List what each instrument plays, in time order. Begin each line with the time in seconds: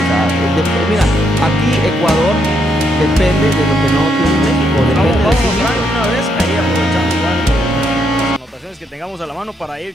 Already playing: fingered electric bass F2, distorted electric guitar A#2 F3 A#3, clean electric guitar A#2 F3 G#3 C#4, cello C#4, ambient pad C#4 A#4 F5 G#5, vibraphone A#4
0.28 distorted electric guitar A#2 F3 A#3, clean electric guitar F3, vibraphone C#5, ride
0.65 distorted electric guitar A#2 F3 A#3, clean electric guitar G#3, cello A#3, ride
1.00 fingered electric bass G#1, distorted electric guitar G#2 D#3 G#3, clean electric guitar G#2, cello A#3, ambient pad F#4 D#5, vibraphone C5, kick, ride
1.37 distorted electric guitar G#2 D#3 G#3, clean electric guitar C#3, ride
1.72 distorted electric guitar G#2 D#3 G#3, clean electric guitar C#4, vibraphone C#5, ride
2.08 fingered electric bass D#2, distorted electric guitar G#2 D#3 G#3, clean electric guitar D#4, cello D#4, snare, ride
2.44 distorted electric guitar G#2 D#3 G#3, clean electric guitar F#3, vibraphone F5, ride
2.80 distorted electric guitar G#2 D#3 G#3, clean electric guitar C#4, ride
3.16 fingered electric bass G#1, clean electric guitar G#2, distorted electric guitar G#2 D#3 G#3, cello C#4, vibraphone D#5, ambient pad F5, kick, ride
3.52 distorted electric guitar G#2 D#3 G#3, clean electric guitar C#3, ride
3.88 distorted electric guitar G#2 D#3 G#3, clean electric guitar C#4, vibraphone C5, ride
4.23 fingered electric bass D#2, distorted electric guitar G#2 D#3 G#3, clean electric guitar D#4, snare
4.42 snare
4.59 distorted electric guitar G#2 D#3 G#3, clean electric guitar F#3, vibraphone C#5
4.78 mid tom
4.95 distorted electric guitar G#2 D#3 G#3, cello A#3, clean electric guitar C#4, mid tom
5.13 floor tom
5.31 fingered electric bass A#1, clean electric guitar A#2, distorted electric guitar A#2 F3 A#3, cello A#3, vibraphone A#4, ambient pad A#4, kick, splash, crash
5.67 distorted electric guitar A#2 F3 A#3, clean electric guitar F3, ride
6.03 distorted electric guitar A#2 F3 A#3, clean electric guitar G#3, vibraphone C#5, ride
6.39 fingered electric bass F2, distorted electric guitar A#2 F3 A#3, clean electric guitar C#4, cello D#4, snare, ride
6.75 distorted electric guitar A#2 F3 A#3, clean electric guitar F3, vibraphone F5, ride
7.11 distorted electric guitar A#2 F3 A#3, clean electric guitar G#3, ride
7.47 fingered electric bass A#1, clean electric guitar A#2, distorted electric guitar A#2 F3 A#3, cello C#4, vibraphone C#5, kick, ride
7.83 distorted electric guitar A#2 F3 A#3, clean electric guitar F3, ride
8.18 distorted electric guitar A#2 F3 A#3, clean electric guitar G#3, vibraphone A#4, ride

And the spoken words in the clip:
O sea, eh, dep- Pues- mira, aquí Ecuador depende de lo que no tiene México, Pues vamos, depende de sí vámonos, Frank, de mismo. una vez, ahí aprovechando igual la- las anotaciones que tengamos a la mano para ir,